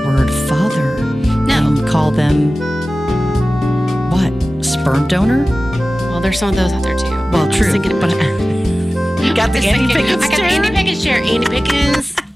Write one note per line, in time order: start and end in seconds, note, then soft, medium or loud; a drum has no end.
0.00 0.13 E2 medium
0.00 0.15 A3 medium
0.00 0.14 C#4 medium
0.00 0.14 G4 medium
0.00 0.14 A#4 medium
0.00 0.47 D5 loud
0.17 0.93 D2 medium
0.17 1.22 D3 medium
0.17 0.93 A3 medium
0.17 0.94 C4 medium
0.17 0.94 F4 medium
0.17 kick medium
0.17 closed hi-hat soft
0.44 1.00 C5 loud
0.44 closed hi-hat soft
0.70 cross-stick medium
0.70 closed hi-hat soft
0.97 1.22 A1 medium
0.97 1.72 A3 medium
0.97 1.72 C4 medium
0.97 1.73 F4 medium
0.97 1.12 A#4 medium
0.97 kick soft
0.97 closed hi-hat soft
1.24 1.48 A1 medium
1.24 2.27 A2 medium
1.24 kick medium
1.24 closed hi-hat soft
1.28 1.80 A4 medium
1.50 2.25 A1 medium
1.50 cross-stick medium
1.50 closed hi-hat soft
1.76 2.25 A3 soft
1.76 2.26 C4 medium
1.76 2.26 F4 medium
1.76 closed hi-hat soft
1.82 2.16 C5 medium
2.03 kick soft
2.03 closed hi-hat soft
2.29 3.05 E2 medium
2.29 3.33 E3 medium
2.29 3.05 G#3 medium
2.29 3.05 D4 medium
2.29 3.05 F#4 medium
2.29 kick medium
2.29 cross-stick medium
2.29 closed hi-hat soft
2.56 closed hi-hat soft
2.60 2.85 B4 medium
2.82 closed hi-hat soft
2.87 3.39 G#4 medium
3.08 3.33 B1 medium
3.08 3.57 G#3 medium
3.08 3.58 D4 medium
3.08 3.58 F#4 medium
3.08 kick soft
3.08 cross-stick medium
3.08 closed hi-hat soft
3.35 3.60 B1 loud
3.35 4.39 B2 medium
3.35 kick medium
3.35 closed hi-hat soft
3.40 4.13 F#4 medium
3.61 4.38 B1 medium
3.61 4.10 G#3 medium
3.61 4.10 D4 medium
3.61 4.11 F#4 medium
3.61 closed hi-hat soft
3.88 cross-stick medium
3.88 closed hi-hat soft
4.13 5.16 G3 medium
4.13 5.16 C4 medium
4.13 5.16 F4 medium
4.13 kick soft
4.13 closed hi-hat soft
4.40 5.17 D#2 medium
4.40 5.44 D#3 medium
4.40 kick medium
4.40 closed hi-hat soft
4.67 4.96 A#4 medium
4.67 5.75 F5 medium
4.67 closed hi-hat soft
4.94 5.07 A4 medium
4.94 cross-stick medium
4.94 closed hi-hat soft
5.20 5.45 A#1 medium
5.20 5.96 G3 medium
5.20 5.96 C4 medium
5.20 5.96 F4 medium
5.20 5.49 G4 medium
5.20 kick soft
5.20 closed hi-hat soft
5.47 5.71 A#1 loud
5.47 6.50 A#2 medium
5.47 5.76 A#4 medium
5.47 kick medium
5.47 closed hi-hat soft
5.73 6.49 A#1 medium
5.73 cross-stick medium
5.73 closed hi-hat soft
5.79 6.26 C5 medium
5.99 6.34 G3 medium
5.99 6.34 C4 soft
5.99 6.35 F4 medium
5.99 closed hi-hat soft
6.25 6.76 D5 soft
6.25 kick soft
6.25 closed hi-hat soft
6.44 6.91 G5 soft
6.52 7.28 C2 medium
6.52 7.56 C3 medium
6.52 7.28 A#3 medium
6.52 7.28 E4 medium
6.52 7.28 G4 medium
6.52 kick medium
6.52 cross-stick medium
6.52 closed hi-hat soft
6.63 7.08 A5 soft
6.79 7.08 C5 loud
6.79 closed hi-hat soft
7.06 closed hi-hat soft
7.10 7.35 A4 medium
7.32 7.57 G2 medium
7.32 7.81 A#3 medium
7.32 7.81 E4 medium
7.32 7.82 G4 medium
7.32 kick soft
7.32 cross-stick medium
7.32 closed hi-hat soft
7.36 7.61 G4 medium
7.58 7.83 G2 loud
7.58 8.62 G2 medium
7.58 kick medium
7.58 closed hi-hat soft
7.65 7.89 A#4 medium
7.85 8.60 G2 medium
7.85 8.34 A#3 medium
7.85 8.35 E4 medium
7.85 8.35 G4 medium
7.85 closed hi-hat soft
7.90 8.37 C5 medium
8.12 cross-stick medium
8.12 closed hi-hat soft
8.38 9.17 A3 medium
8.38 9.17 D4 medium
8.38 9.18 G4 medium
8.38 kick soft
8.38 closed hi-hat soft
8.64 9.40 F2 medium
8.64 9.68 F3 medium
8.64 kick medium
8.64 closed hi-hat soft
8.91 9.20 C5 medium
8.91 closed hi-hat soft
9.17 9.70 A3 medium
9.17 9.70 D4 medium
9.17 9.71 G4 medium
9.17 cross-stick medium
9.17 closed hi-hat soft
9.22 9.47 A4 medium
9.43 9.68 C2 medium
9.43 9.72 G4 medium
9.43 kick soft
9.43 closed hi-hat soft
9.70 9.95 C2 loud
9.70 10.74 C3 medium
9.70 9.99 A#4 medium
9.70 kick medium
9.70 closed hi-hat soft
9.97 10.72 C2 medium
9.97 10.46 A3 medium
9.97 10.46 D4 medium
9.97 10.46 G4 medium
9.97 10.47 C5 medium
9.97 cross-stick medium
9.97 closed hi-hat soft
10.24 10.99 A5 medium
10.24 closed hi-hat soft
10.50 11.25 A3 medium
10.50 11.25 D#4 medium
10.50 11.25 G4 medium
10.50 kick soft
10.50 closed hi-hat soft
10.75 11.51 F2 medium
10.75 11.79 F3 medium
10.75 kick medium
10.75 cross-stick medium
10.75 closed hi-hat soft
11.02 closed hi-hat soft
11.08 11.32 C5 medium
11.29 12.00 A3 medium
11.29 12.00 D#4 medium
11.29 12.00 G4 medium
11.29 closed hi-hat soft
11.34 11.86 A4 medium
11.55 11.80 C2 medium
11.55 kick soft
11.55 cross-stick medium
11.55 closed hi-hat soft
11.81 12.00 C2 loud
11.81 12.00 C3 medium
11.81 kick medium
11.81 closed hi-hat soft
11.87 12.00 C5 medium